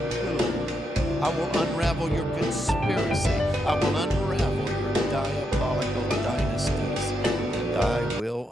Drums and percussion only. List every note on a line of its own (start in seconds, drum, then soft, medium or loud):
0.11 ride medium
0.39 snare loud
0.39 ride medium
0.68 ride medium
0.96 kick loud
0.96 ride medium
1.25 ride medium
1.54 snare loud
1.54 ride loud
1.83 kick medium
1.83 ride medium
2.11 kick medium
2.41 snare medium
2.68 kick medium
2.83 mid tom medium
2.96 snare medium
3.10 floor tom medium
3.25 kick loud
3.25 ride medium
3.25 splash medium
3.54 ride medium
3.81 snare loud
3.81 ride medium
4.10 kick medium
4.10 ride medium
4.39 kick medium
4.39 ride medium
4.67 ride medium
4.95 snare loud
4.95 ride loud
5.25 ride medium
5.53 kick loud
5.53 ride medium
5.82 ride medium
6.11 snare loud
6.11 ride loud
6.38 kick medium
6.38 ride medium
6.67 kick medium
6.67 ride medium
6.96 ride medium
7.25 snare loud
7.25 ride loud
7.53 ride medium
7.81 kick loud
7.81 ride medium
8.10 ride medium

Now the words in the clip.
coup. I will unravel your conspiracy. I will unravel your diabolical dynasties, and I will